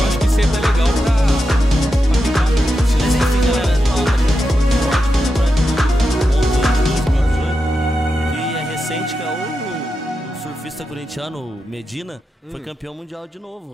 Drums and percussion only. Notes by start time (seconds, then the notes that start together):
0.10 closed hi-hat, shaker
0.21 kick, closed hi-hat, shaker
0.32 closed hi-hat, shaker
0.43 open hi-hat, ride
0.53 closed hi-hat, shaker
0.64 kick, clap, closed hi-hat, shaker
0.75 closed hi-hat, shaker
0.85 open hi-hat, ride
0.96 closed hi-hat, shaker
1.07 kick, closed hi-hat, shaker
1.18 closed hi-hat, shaker
1.28 open hi-hat, ride
1.39 closed hi-hat, shaker
1.50 kick, clap, closed hi-hat, shaker
1.60 closed hi-hat, shaker
1.71 open hi-hat, ride
1.82 closed hi-hat, shaker
1.93 kick, closed hi-hat, shaker
2.03 closed hi-hat, shaker
2.14 open hi-hat, ride
2.25 closed hi-hat, shaker
2.35 kick, clap, closed hi-hat, shaker
2.46 closed hi-hat, shaker
2.57 open hi-hat, ride
2.68 closed hi-hat, shaker
2.78 kick, clap, closed hi-hat, shaker
2.89 closed hi-hat, shaker
3.00 kick, open hi-hat, ride
3.10 closed hi-hat, shaker
3.21 kick, clap, closed hi-hat, shaker
3.32 closed hi-hat, shaker
3.43 open hi-hat, ride
3.53 closed hi-hat, shaker
3.64 kick, closed hi-hat, shaker
3.75 closed hi-hat, shaker
3.85 open hi-hat, ride
3.96 closed hi-hat, shaker
4.07 kick, clap, closed hi-hat, shaker
4.18 closed hi-hat, shaker
4.28 open hi-hat, ride
4.39 closed hi-hat, shaker
4.50 kick, closed hi-hat, shaker
4.60 closed hi-hat, shaker
4.71 open hi-hat, ride
4.82 closed hi-hat, shaker
4.93 kick, clap, closed hi-hat, shaker
5.03 closed hi-hat, shaker
5.14 open hi-hat, ride
5.25 closed hi-hat, shaker
5.35 kick, closed hi-hat, shaker
5.46 open hi-hat, shaker
5.57 open hi-hat, ride
5.68 closed hi-hat, shaker
5.78 kick, clap, closed hi-hat, shaker
5.89 closed hi-hat, shaker
6.00 open hi-hat, ride
6.10 closed hi-hat, shaker
6.21 kick, clap, closed hi-hat, shaker
6.32 closed hi-hat, shaker
6.43 kick, open hi-hat, ride
6.53 closed hi-hat, shaker
6.64 kick, clap, closed hi-hat, shaker
6.75 closed hi-hat, shaker
6.85 open hi-hat, ride
6.96 closed hi-hat, shaker
7.07 kick